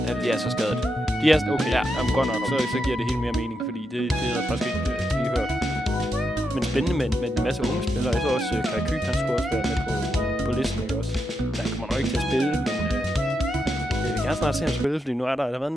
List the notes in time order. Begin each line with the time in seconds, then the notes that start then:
Already playing: B1 F#3 B3 D#4 A4 F#5
0.07 D#5, closed hi-hat
0.21 muted clean electric guitar stroke, snare
0.32 C#4, closed hi-hat
0.44 B2 B3
0.57 muted clean electric guitar stroke, muted fretless electric bass stroke, snare, closed hi-hat
0.69 B2 A3
0.82 B3 F#5, kick, closed hi-hat
0.96 B2
1.07 A2 F#5, muted clean electric guitar stroke, kick, closed hi-hat
1.32 G#2 C#4, kick, closed hi-hat
1.46 D#4
1.58 C3 F#3 C4 C#4 D#4 A4 A5, snare, closed hi-hat
1.71 muted clean electric guitar stroke, kick
1.84 C2 B5, snare, open hi-hat
1.97 F#1 E4, snare
2.08 B1 F#3 B3 D#4 A4, kick, closed hi-hat
2.22 muted clean electric guitar stroke, snare
2.34 D#4, closed hi-hat
2.47 B2 C#4
2.59 muted fretless electric bass stroke, muted clean electric guitar stroke, snare, closed hi-hat
2.73 B2 B3
2.84 C#4, kick, closed hi-hat
2.98 B2
3.09 B1, kick, closed hi-hat
3.34 D#4, kick, closed hi-hat
3.60 C#4
3.74 muted clean electric guitar stroke
3.99 B3
4.09 C#2 F#3 D#4 E4 B4 G#5, kick, crash
4.23 muted clean electric guitar stroke, closed hi-hat
4.35 C#4 F#5, closed hi-hat
4.49 C#2 B3, closed hi-hat
4.60 D#5, muted clean electric guitar stroke, snare
4.74 E2 G#3, closed hi-hat
4.85 B3 D#5, kick, closed hi-hat
4.99 F#2, snare, closed hi-hat
5.10 C#3 E5, muted clean electric guitar stroke, kick, closed hi-hat
5.25 closed hi-hat
5.36 C#4 F#5, kick, closed hi-hat
5.49 C#2 E4, closed hi-hat
5.61 C#2 C#4, snare
5.74 muted clean electric guitar stroke, closed hi-hat
5.86 G#1 G#3 D#4 F#4 A#4, kick, open hi-hat
5.94 B4
6.00 F#4, snare, closed hi-hat
6.12 G#1 D#5, closed hi-hat
6.26 muted clean electric guitar stroke
6.36 G#1 D#4, closed hi-hat
6.50 C#4, closed hi-hat
6.62 B1, muted clean electric guitar stroke, snare
6.75 B3, closed hi-hat
6.86 C#2 C#4, kick, closed hi-hat
7.00 closed hi-hat
7.12 F#4 B4, kick, closed hi-hat
7.26 closed hi-hat
7.36 B1 D#4 C#5 F#5, kick, closed hi-hat
7.51 closed hi-hat
7.62 G#1 G#3 C4 E4 F#4 B4, snare
7.69 C5
7.76 muted clean electric guitar stroke
7.87 G#1, kick, snare, open hi-hat
8.00 B3, snare, closed hi-hat
8.11 C#2 F#3 D#4 E4 B4 G#5, kick, closed hi-hat
8.25 muted clean electric guitar stroke, snare, closed hi-hat
8.37 C#4 F#5, closed hi-hat
8.51 C#2 B3, closed hi-hat
8.63 D#5, muted clean electric guitar stroke, snare
8.77 E2 G#3
8.88 B3 D#5, kick, closed hi-hat
9.02 F#2, snare, closed hi-hat
9.13 C#3 E5, muted clean electric guitar stroke, kick, closed hi-hat
9.27 closed hi-hat
9.38 C#4 F#5, kick, closed hi-hat
9.52 C#2 E4, closed hi-hat
9.64 C#2 C#4, snare
9.77 muted clean electric guitar stroke, kick
9.88 C#2 F#3 D#4 E4 B4, open hi-hat
10.02 E4, snare, closed hi-hat
10.12 F#1 G#3 E4 G#4 B4 D#5, kick, closed hi-hat
10.18 A3
10.28 muted clean electric guitar stroke
10.39 F#1 C#4, closed hi-hat
10.53 B3, closed hi-hat
10.64 F#1, muted clean electric guitar stroke, snare
10.78 A3, closed hi-hat
10.89 A1 C#4, kick, closed hi-hat
11.03 closed hi-hat
11.14 kick, snare
11.29 snare
11.39 B1 B3
11.54 snare
11.65 A1 A3, snare
11.79 muted clean electric guitar stroke
11.90 G#1, snare
12.03 B3, snare
12.14 C#2 F#3 D#4 E4 B4 G#5, kick, closed hi-hat
12.28 muted clean electric guitar stroke, snare, closed hi-hat
12.39 C#4 F#5, closed hi-hat
12.53 C#2 B3, closed hi-hat
12.65 D#5, muted clean electric guitar stroke, snare
12.79 E2 G#3
12.90 B3 D#5, kick, closed hi-hat
13.04 F#2, snare, closed hi-hat
13.15 C#3 E5, muted clean electric guitar stroke, kick, closed hi-hat
13.30 closed hi-hat
13.40 C#4 F#5, kick, closed hi-hat
13.54 C#2 E4, closed hi-hat
13.65 C#2 C#4, snare
13.79 muted clean electric guitar stroke, closed hi-hat
13.89 G#1 G#3 D#4 F#4 B4, kick, snare, open hi-hat
14.04 F#4, snare, closed hi-hat
14.16 G#1 D#5, closed hi-hat
14.30 muted clean electric guitar stroke, snare, closed hi-hat
14.41 G#1 D#4, closed hi-hat
14.54 C#4, closed hi-hat
14.66 B1, muted clean electric guitar stroke, snare
14.79 B3, closed hi-hat